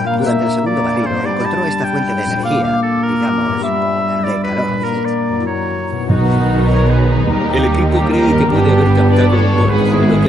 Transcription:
Already playing: harp A#2 A#3
0.00 harp D4
0.05 clarinet A#3, harp F4, oboe F5
0.09 flute section A#5
0.26 oboe E5
0.66 oboe D5
1.05 harp G2, oboe C5
1.13 harp B3
1.17 harp D4
1.22 harp G4, oboe D5
1.26 clarinet G3, flute section B5
1.45 oboe A5
1.84 oboe G5, flute section B5
2.26 harp A#2
2.31 harp A#3
2.36 harp D4
2.40 harp F4, flute section D6
2.45 clarinet A#3, oboe F5
2.64 oboe F5
2.83 oboe A4
3.03 oboe A#4, flute section D6
3.47 harp G2
3.51 harp B3
3.56 harp D4
3.60 harp G4, oboe E5
3.64 clarinet G3, flute section B5
4.24 oboe D5, flute section B5
4.43 oboe B4
4.68 harp A#2
4.72 harp A#3
4.77 harp D4
4.81 clarinet A#3, harp F4, oboe A#4
4.87 flute section A#5
5.05 oboe D5
5.30 harp F#2
5.34 harp A#3
5.38 harp E4
5.43 harp F#4, clarinet F#4, oboe C#5
5.47 flute section A#5
5.92 harp B2
5.96 harp B3
6.00 harp D#4
6.05 violin section D#4, harp F#4
6.09 double bass section B1, timpani B2, cello section B2, viola section D#3 B3, violin section D#4, trumpet section F#4
6.69 violin section A#4, trumpet section C#5
6.89 violin section G#4, trumpet section B4
7.13 harp D#3
7.17 harp A#3
7.22 harp D#4
7.26 harp G4
7.30 double bass section D#2, cello section D#2, viola section G3 A#3, violin section G4, trumpet section A#4
7.50 violin section D#4, trumpet section G4
7.90 violin section D#4, trumpet section G4
8.09 violin section G4, trumpet section A#4
8.33 harp G2
8.38 harp B3
8.42 harp D4
8.46 viola section B3, harp G4, trumpet section G4
8.50 double bass section G1, cello section G2, violin section B3 D4
9.09 violin section B4, trumpet section D5
9.30 violin section A4, trumpet section C#5
9.53 harp G#2
9.57 harp G#3
9.62 harp B3
9.66 double bass section G#1, cello section G#2, viola section D#3 G#3, harp B4, trumpet section B4
9.71 violin section B3 G#4
9.91 violin section E4, trumpet section G#4

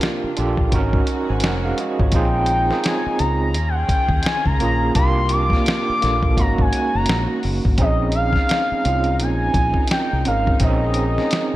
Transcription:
Already playing: string section C3 A#3 D4 F4, tine electric piano D4 F4 G4 A#4, soft synth lead D5
0.01 snare, closed hi-hat
0.24 muted fingered electric bass stroke
0.37 fingered electric bass A#1, tine electric piano D4 F4 G4 A4, closed hi-hat
0.57 kick
0.71 fingered electric bass G#1, string section G#3 C#4 F#4, tine electric piano C4 D#4 F#4, kick, closed hi-hat
0.76 tine electric piano C#4 A#4
0.93 kick
1.07 closed hi-hat
1.29 fingered electric bass G#1, tine electric piano C5 G#5
1.40 snare, closed hi-hat
1.44 fingered electric bass F1, tine electric piano A#4 F#5
1.65 tine electric piano G#4 F5
1.78 tine electric piano F#4 D#5, closed hi-hat
2.00 fingered electric bass G#1, tine electric piano F4 C#5, kick
2.12 fingered electric bass A#1, string section A#3 D#4, tine electric piano C4 D#4 F4, soft synth lead G5, kick, closed hi-hat
2.16 tine electric piano G#4
2.46 closed hi-hat
2.70 tine electric piano C4 D#4 F4 G#4, snare
2.84 soft synth lead G#5, snare, closed hi-hat
3.06 muted fingered electric bass stroke
3.19 fingered electric bass C#2, soft synth lead A#5, closed hi-hat
3.53 fingered electric bass D#2, string section D#3 C#4 F4 G#4, closed hi-hat
3.69 soft synth lead F#5
3.76 soft synth lead G5
3.89 muted fingered electric bass stroke, kick, closed hi-hat
4.09 fingered electric bass D#2, kick
4.23 soft synth lead G#5, snare, closed hi-hat
4.46 fingered electric bass C#2, soft synth lead A#5, kick
4.60 fingered electric bass A#1, tine electric piano A#3 C#4 F4 G#4, closed hi-hat
4.95 fingered electric bass C2, string section C3 A#3 D4 F4, tine electric piano A#3 D4 F4, soft synth lead C6, kick, closed hi-hat
4.99 tine electric piano G4
5.29 soft synth lead D6, closed hi-hat
5.50 kick, snare
5.66 snare, closed hi-hat
5.89 muted fingered electric bass stroke
6.01 fingered electric bass A#1, tine electric piano A#3 D4 F4 A4, snare, closed hi-hat
6.23 kick
6.37 fingered electric bass G#1, string section G#3 C#4 F#4, tine electric piano A#3 C4 D#4 F#4, soft synth lead A#5, kick, closed hi-hat
6.45 tine electric piano C#4
6.58 fingered electric bass G#1, soft synth lead G#5, kick
6.73 closed hi-hat
6.95 fingered electric bass F#1, soft synth lead A#5
7.06 fingered electric bass A#1, snare, closed hi-hat
7.43 fingered electric bass F#1, open hi-hat
7.65 fingered electric bass G#1, kick
7.78 fingered electric bass A#1, string section G#3 A#3 D#4, tine electric piano C4 C#4 D#4 G#4, soft synth lead D#5, kick, closed hi-hat
8.12 soft synth lead F5, closed hi-hat
8.33 kick, snare
8.49 snare, closed hi-hat
8.72 muted fingered electric bass stroke
8.84 fingered electric bass C2, tine electric piano C4 C#4 D#4 F4, closed hi-hat
9.04 closed hi-hat
9.20 fingered electric bass A#1, soft synth lead G#5, closed hi-hat
9.54 fingered electric bass A#1, kick, closed hi-hat
9.74 kick
9.88 soft synth lead G5, snare, closed hi-hat
10.13 fingered electric bass C2
10.25 fingered electric bass G#1, tine electric piano C4 C#4 D#4 A#4, soft synth lead F5, closed hi-hat
10.47 kick
10.60 fingered electric bass A#1, tine electric piano C4 C#4 D#4, soft synth lead D#5, kick, closed hi-hat
10.64 tine electric piano G#4
10.94 closed hi-hat
11.18 snare
11.31 snare, closed hi-hat

